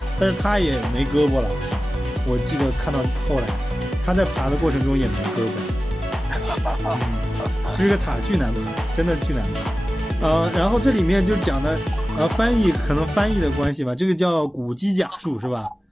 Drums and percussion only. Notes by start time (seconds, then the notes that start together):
0.06 closed hi-hat, shekere
0.18 open hi-hat
0.28 closed hi-hat, shekere
0.40 kick, closed hi-hat, shekere
0.51 closed hi-hat, shekere
0.62 open hi-hat
0.72 closed hi-hat, shekere
0.84 kick, clap, closed hi-hat, shekere
0.94 closed hi-hat, shekere
1.06 open hi-hat
1.17 closed hi-hat, shekere
1.28 kick, closed hi-hat, shekere
1.39 closed hi-hat, shekere
1.50 open hi-hat
1.61 closed hi-hat, shekere
1.71 kick, clap, closed hi-hat, shekere
1.83 closed hi-hat, shekere
1.94 open hi-hat
2.05 closed hi-hat, shekere
2.16 kick, closed hi-hat, shekere
2.27 closed hi-hat, shekere
2.38 open hi-hat
2.49 closed hi-hat, shekere
2.60 kick, clap, closed hi-hat, shekere
2.71 closed hi-hat, shekere
2.82 open hi-hat
2.93 closed hi-hat, shekere
3.04 kick, closed hi-hat, shekere
3.15 clap, closed hi-hat, shekere
3.26 open hi-hat
3.37 closed hi-hat, shekere
3.48 kick, clap, closed hi-hat, shekere
3.58 closed hi-hat, shekere
3.70 open hi-hat
3.81 closed hi-hat, shekere
3.93 kick, closed hi-hat, shekere
4.04 closed hi-hat, shekere
4.15 open hi-hat
4.25 closed hi-hat, shekere
4.36 kick, clap, closed hi-hat, shekere
4.48 closed hi-hat, shekere
4.59 open hi-hat
4.70 closed hi-hat, shekere
4.80 kick, closed hi-hat, shekere
4.92 closed hi-hat, shekere
5.03 snare, open hi-hat
5.14 snare, closed hi-hat, shekere
5.25 snare, clap, closed hi-hat, shekere
5.36 snare, closed hi-hat, shekere
5.47 open hi-hat
5.58 snare, closed hi-hat, shekere
5.69 kick, closed hi-hat, ride, shekere
5.80 closed hi-hat, shekere
5.91 open hi-hat
6.02 closed hi-hat, shekere
6.13 kick, clap, closed hi-hat, ride, shekere
6.24 closed hi-hat, shekere
6.35 open hi-hat
6.46 closed hi-hat, shekere
6.57 kick, closed hi-hat, ride, shekere
6.68 clap, closed hi-hat, shekere
6.79 open hi-hat
6.90 closed hi-hat, shekere
7.01 kick, clap, closed hi-hat, ride, shekere
7.12 closed hi-hat, shekere
7.23 open hi-hat
7.34 closed hi-hat, shekere
7.45 kick, closed hi-hat, ride, shekere
7.56 closed hi-hat, shekere
7.68 open hi-hat
7.79 closed hi-hat, shekere
7.89 kick, clap, closed hi-hat, ride, shekere
8.01 closed hi-hat, shekere
8.12 open hi-hat
8.23 closed hi-hat, shekere
8.34 kick, closed hi-hat, ride, shekere
8.44 closed hi-hat, shekere
8.56 open hi-hat
8.66 closed hi-hat, shekere
8.78 kick, clap, closed hi-hat, ride, shekere
8.89 closed hi-hat, shekere
9.00 open hi-hat
9.11 closed hi-hat, shekere
9.21 kick, closed hi-hat, ride, shekere
9.33 closed hi-hat, shekere
9.44 open hi-hat
9.55 closed hi-hat, shekere
9.66 kick, clap, closed hi-hat, ride, shekere
9.77 closed hi-hat, shekere
9.88 open hi-hat
9.99 closed hi-hat, shekere
10.10 kick, closed hi-hat, ride, shekere
10.21 clap, closed hi-hat, shekere
10.32 open hi-hat
10.43 closed hi-hat, shekere
10.54 kick, clap, closed hi-hat, ride, shekere
10.65 closed hi-hat, shekere
10.76 open hi-hat
10.88 closed hi-hat, shekere
10.98 kick, closed hi-hat, ride, shekere
11.10 closed hi-hat, shekere
11.21 open hi-hat
11.31 closed hi-hat, shekere
11.43 kick, clap, closed hi-hat, ride, shekere
11.54 closed hi-hat, shekere
11.65 open hi-hat
11.76 closed hi-hat, shekere
11.87 kick, closed hi-hat, ride, shekere
11.98 closed hi-hat, shekere
12.09 open hi-hat
12.20 closed hi-hat, shekere
12.31 kick, clap, closed hi-hat, ride
12.42 closed hi-hat, shekere
12.53 open hi-hat
12.64 closed hi-hat, shekere
12.74 kick, closed hi-hat, ride, shekere
12.86 closed hi-hat, shekere
12.97 open hi-hat
13.08 closed hi-hat, shekere
13.19 kick, clap, closed hi-hat, ride, shekere
13.30 closed hi-hat, shekere
13.41 open hi-hat
13.52 closed hi-hat, shekere
13.63 kick, closed hi-hat, ride, shekere